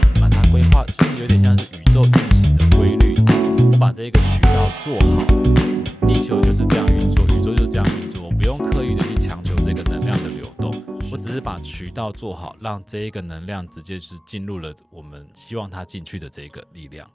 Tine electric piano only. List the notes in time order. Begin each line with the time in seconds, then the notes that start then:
2.72 A3 C#4 E4 F#4
3.29 A3 C#4 E4 F#4
4.44 A4 F#5
5.00 G3 B3 D4 F#4
5.29 G3 B3 D4 F#4
6.02 G3 B3 D4 F#4
6.31 G3 B3 D4 G4
6.60 G3 B3 D4 E4
6.73 G3 B3 D4 A4
7.30 A3 C#4 E4 F#4
8.59 A3 C#4 E4 F#4
9.58 G3 B3 D4 F#4
9.86 G3 B3 D4 F#4
10.59 G3 B3 D4 F#4
10.87 G3 B3 D4 F#4
11.17 G3 B3 D4 F#4
11.29 G3 B3 D4 F#4
11.86 A3 C#4 E4 F#4
13.16 A3 C#4 E4 G#4
13.23 A4
13.29 A4
13.57 C#5 E5
13.73 B4
14.02 A4